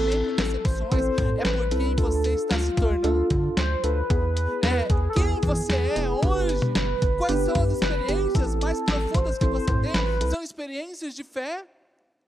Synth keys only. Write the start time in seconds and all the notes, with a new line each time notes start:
Already playing: C4 E4 A4
0.92 C4 E4 A4
1.71 C4 E4 A4
1.98 D4 F4 A4
3.04 D4 F4 A4
3.84 D4 F4 A4
4.10 B3 E4 G#4
5.16 B3 E4 G#4
5.96 B3 E4 G#4
6.23 B3 D4 G4
7.29 B3 D4 G4
8.08 B3 D4 G4
8.35 C4 E4 A4
9.41 C4 E4 A4
10.21 C4 E4 A4